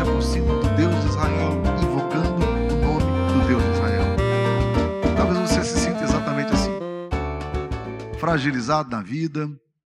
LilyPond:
<<
  \new Staff \with { instrumentName = "Cavaquinho" } { \time 4/4 \key a \phrygian \tempo 4 = 102 <ees' bes' c'' ees''>16 <bes' ees''>16 r16 <bes' c'' ees''>8 <bes' c'' ees''>16 <ees' bes' c'' ees''>16 <bes' c'' ees''>16 <ees' a' c'' f''>16 <a' c'' f''>16 r16 <a' c'' f''>8 <a' c'' f''>16 <ees' a' c'' f''>16 <a' c'' f''>16 | <d' bes' d'' g''>16 <bes' d'' g''>16 r16 <bes' d'' g''>8 <bes' d'' g''>16 <d' bes' d'' g''>16 <bes' d'' g''>16 <d' bes' d'' g''>16 <bes' d'' g''>16 r16 <bes' d'' g''>8 <bes' d'' g''>16 <d' bes' d'' g''>16 <bes' d'' g''>16 | <bes' d'' e''>16 r16 <bes' d'' e''>16 <bes' d'' e''>16 r16 <bes' d'' e''>16 r16 <bes' d'' e''>16 r16 <g' a' cis''>16 r8 <g' a' cis''>16 r8. | \key d \major <fis' a' cis'' d''>8 <fis' a' cis'' d''>16 <fis' a' cis'' d''>16 <fis' a' cis'' d''>16 <a' cis'' d''>8 <a' cis'' d''>16 <fis' a' cis'' d''>8 <fis' a' cis'' d''>16 <fis' a' cis'' d''>16 r16 <a' cis'' d''>16 <fis' a' cis'' d''>16 <a' cis'' d''>16 | }
  \new Staff \with { instrumentName = "Nylon-string guitar" } { \time 4/4 \key a \phrygian << { <ees bes d'>8. <ees bes d'>8. <ees bes d'>16 r16 <ees a d'>8. <ees a d'>8. <ees a d'>8 | <g c' d'>8. <g c' d'>8. <g c' d'>8 <g c' d'>8 r16 <g c' d'>8. <g c' d'>8 | <bes d' e'>16 r16 <bes d' e'>16 <bes d' e'>16 r16 <bes d' e'>16 r16 <bes d' e'>16 r16 <g a cis'>16 r8 <g a cis'>16 r8. | \key d \major <a cis' fis'>8 r16 <a cis' fis'>8 <a cis' fis'>8. <a cis' fis'>8 r16 <a cis' fis'>8 <a cis' fis'>8 <a cis' fis'>16 | } \\ { c4 g,4 f,4 c4 | bes,4 f4 bes,4 f4 | r1 | d4 a,4 d4 a,4 | } >> }
  \new Staff \with { instrumentName = "Tenor saxophone" } { \time 4/4 \key a \phrygian bes4 a4 g4 f8 r8 | bes4 c'4 bes4 g4 | g4 a8 bes8 a4 g8 eis8 | \key d \major r1 | }
  \new Staff \with { instrumentName = "Analog synth bass" } { \clef bass \time 4/4 \key a \phrygian c,4 g,8. g,16 f,8. c,16 f4 | bes,,4 f,8. f,16 f,8. f,16 bes,4 | e,16 r16 e,16 e,16 r16 e,16 r16 e,16 r16 a,,16 r8 a,,16 r8. | \key d \major d,8. d,16 a,,8. a,,16 d,4 a,,4 | }
  \new DrumStaff \with { instrumentName = "Drums" } \drummode { \time 4/4 <hh bd ss>16 hh16 <hh ss>16 bd16 <hh bd ss>8 <hh ss>16 <bd ss>16 <hh bd>16 ss16 hh16 <hh bd ss>16 <hh bd>16 ss16 hh16 <hh bd ss>16 | <hh bd ss>8 <hh ss>16 <hh bd>16 <hh bd ss>8 <hh ss>16 <bd ss>16 <hh bd>16 <hh ss>16 hh16 <hh bd ss>16 <hh bd>16 <hh ss>16 hh16 <hh bd ss>16 | <bd sn>8 <bd sn>16 <bd sn>16 r16 <bd sn>8 <bd sn>16 r16 <bd sn>8. <bd sn>4 | <bd cymr ss>8 <cymr ss>16 <bd cymr>16 <bd cymr ss>8 <cymr ss>16 <bd cymr>16 <bd cymr ss>8 <cymr ss>16 <bd cymr>16 <bd cymr ss>8 cymr16 <bd cymr ss>16 | }
>>